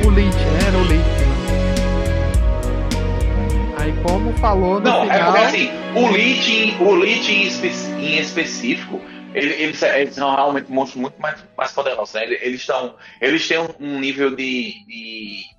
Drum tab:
HH |xxxxxxxx|xxxxxxxx|--------|--------|
SD |--o---o-|--o---o-|--------|--------|
BD |o--oo---|o--oo--o|--------|--------|

HH |--------|--------|
SD |--------|--------|
BD |--------|--------|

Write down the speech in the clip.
O Lich, né? Era o Lich lá. Uhum. Aí como falou no Não, é final... porque assim, o Lich, o Lich em, espe- em específico, ele- eles, eles são realmente monstros muito mais, mais poderosos. Né? Eles, eles, estão, eles têm um, um nível de, de,